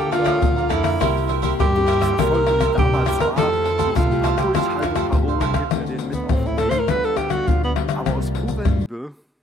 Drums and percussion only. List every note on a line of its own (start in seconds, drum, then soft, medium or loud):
0.00 pandeiro soft
0.00 shaker soft
0.12 pandeiro medium
0.12 tamborim medium
0.12 shaker medium
0.26 pandeiro medium
0.26 tamborim medium
0.26 shaker medium
0.26 surdo soft
0.42 pandeiro medium
0.42 shaker medium
0.42 surdo loud
0.58 pandeiro soft
0.58 shaker soft
0.70 pandeiro medium
0.70 tamborim medium
0.70 shaker medium
0.84 pandeiro medium
0.84 tamborim medium
0.84 shaker medium
0.84 surdo soft
1.01 pandeiro medium
1.01 tamborim medium
1.01 shaker medium
1.01 surdo medium
1.17 pandeiro soft
1.17 shaker soft
1.29 pandeiro medium
1.43 pandeiro medium
1.43 shaker medium
1.43 surdo soft
1.60 pandeiro medium
1.60 tamborim medium
1.60 shaker medium
1.60 surdo loud
1.76 pandeiro soft
1.76 shaker soft
1.88 pandeiro medium
1.88 tamborim medium
1.88 shaker medium
2.02 pandeiro medium
2.02 tamborim medium
2.02 shaker medium
2.02 surdo soft
2.19 pandeiro medium
2.19 tamborim medium
2.19 shaker medium
2.19 surdo medium
2.34 pandeiro soft
2.34 shaker soft
2.47 pandeiro medium
2.47 tamborim medium
2.60 pandeiro medium
2.60 tamborim medium
2.60 shaker medium
2.60 surdo soft
2.78 pandeiro medium
2.78 shaker medium
2.78 surdo loud
2.94 pandeiro soft
2.94 shaker soft
3.06 pandeiro medium
3.06 tamborim medium
3.06 shaker medium
3.20 pandeiro medium
3.20 tamborim medium
3.20 shaker medium
3.20 surdo soft
3.38 pandeiro medium
3.38 tamborim medium
3.38 shaker medium
3.38 surdo medium
3.53 pandeiro soft
3.53 shaker soft
3.65 pandeiro medium
3.79 pandeiro medium
3.79 shaker medium
3.79 surdo soft
3.96 pandeiro medium
3.96 tamborim medium
3.96 shaker medium
3.96 surdo loud
4.12 pandeiro soft
4.12 shaker soft
4.24 pandeiro medium
4.24 tamborim medium
4.24 shaker medium
4.38 pandeiro medium
4.38 tamborim medium
4.38 shaker medium
4.38 surdo soft
4.55 pandeiro medium
4.55 tamborim medium
4.55 shaker medium
4.55 surdo medium
4.70 pandeiro soft
4.70 shaker soft
4.83 pandeiro medium
4.83 tamborim medium
4.83 shaker medium
4.83 surdo soft
4.96 pandeiro medium
4.96 tamborim medium
4.96 shaker medium
4.96 surdo soft
5.12 pandeiro medium
5.12 shaker medium
5.12 surdo loud
5.29 pandeiro soft
5.29 shaker soft
5.41 pandeiro medium
5.41 tamborim medium
5.41 shaker medium
5.54 pandeiro medium
5.54 tamborim medium
5.54 shaker medium
5.54 surdo soft
5.71 pandeiro medium
5.71 tamborim medium
5.71 shaker medium
5.71 surdo medium
5.86 pandeiro soft
5.86 shaker soft
5.99 pandeiro medium
5.99 shaker medium
6.13 pandeiro soft
6.13 shaker medium
6.13 surdo soft
6.29 pandeiro medium
6.29 tamborim medium
6.29 shaker medium
6.29 surdo medium
6.46 pandeiro soft
6.46 shaker soft
6.58 pandeiro medium
6.58 tamborim medium
6.58 shaker medium
6.71 pandeiro medium
6.71 tamborim medium
6.71 shaker medium
6.71 surdo soft
6.88 pandeiro medium
6.88 tamborim medium
6.88 shaker medium
6.88 surdo medium
7.04 pandeiro soft
7.04 shaker soft
7.17 pandeiro medium
7.17 tamborim medium
7.17 shaker medium
7.17 surdo soft
7.30 pandeiro medium
7.30 tamborim medium
7.30 shaker medium
7.30 surdo soft
7.48 pandeiro medium
7.48 shaker medium
7.48 surdo medium
7.64 pandeiro soft
7.64 shaker soft
7.76 pandeiro medium
7.76 tamborim medium
7.89 pandeiro medium
7.89 tamborim medium
7.89 shaker medium
7.89 surdo soft
8.06 pandeiro medium
8.06 tamborim medium
8.06 shaker medium
8.06 surdo medium
8.22 pandeiro soft
8.22 shaker soft
8.35 pandeiro medium
8.48 pandeiro medium
8.48 shaker medium
8.48 surdo soft
8.65 pandeiro medium
8.65 tamborim medium
8.65 shaker medium
8.65 surdo loud
8.81 pandeiro soft
8.81 shaker soft